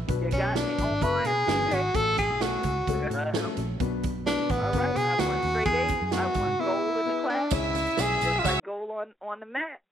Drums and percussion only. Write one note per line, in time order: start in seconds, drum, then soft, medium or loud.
0.08 kick loud
0.08 closed hi-hat medium
0.31 kick medium
0.31 closed hi-hat medium
0.31 muted conga medium
0.55 snare loud
0.55 closed hi-hat medium
0.55 high conga medium
0.78 kick medium
0.78 closed hi-hat medium
1.01 kick medium
1.01 closed hi-hat medium
1.01 muted conga soft
1.24 closed hi-hat medium
1.24 muted conga soft
1.24 low conga medium
1.47 snare loud
1.47 closed hi-hat medium
1.47 high conga medium
1.60 high conga soft
1.70 closed hi-hat medium
1.70 high conga medium
1.95 kick loud
1.95 closed hi-hat medium
2.17 kick medium
2.17 closed hi-hat medium
2.17 muted conga medium
2.41 snare loud
2.41 closed hi-hat medium
2.41 high conga medium
2.63 kick medium
2.63 closed hi-hat medium
2.87 kick medium
2.87 closed hi-hat medium
2.87 muted conga soft
3.10 closed hi-hat medium
3.10 muted conga soft
3.10 low conga medium
3.33 snare loud
3.33 closed hi-hat medium
3.33 high conga medium
3.46 high conga soft
3.57 closed hi-hat medium
3.57 high conga medium
3.80 kick loud
3.80 closed hi-hat medium
4.03 kick medium
4.03 closed hi-hat medium
4.03 muted conga soft
4.26 snare loud
4.26 closed hi-hat medium
4.26 high conga medium
4.49 kick medium
4.49 closed hi-hat medium
4.73 kick medium
4.73 closed hi-hat medium
4.73 muted conga soft
4.95 closed hi-hat medium
4.95 low conga medium
5.19 snare loud
5.19 closed hi-hat medium
5.19 high conga medium
5.31 high conga soft
5.42 open hi-hat medium
5.42 high conga medium
5.65 kick loud
5.65 closed hi-hat medium
5.88 kick medium
5.88 closed hi-hat medium
5.88 muted conga medium
6.11 snare medium
6.11 closed hi-hat medium
6.11 high conga medium
6.34 kick medium
6.34 closed hi-hat medium
6.46 low conga medium
7.51 kick loud
7.51 crash medium
7.51 tambourine medium
7.75 closed hi-hat medium
7.75 tambourine soft
7.75 muted conga soft
7.86 closed hi-hat soft
7.97 snare medium
7.97 closed hi-hat medium
7.97 tambourine loud
7.97 high conga medium
8.21 closed hi-hat medium
8.21 tambourine soft
8.44 kick medium
8.44 closed hi-hat medium
8.44 tambourine medium
8.44 muted conga medium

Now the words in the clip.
You got me, Omar and CJ? Yeah. All right. I want straight A's. I want gold in the classroom, just like gold on on the mat.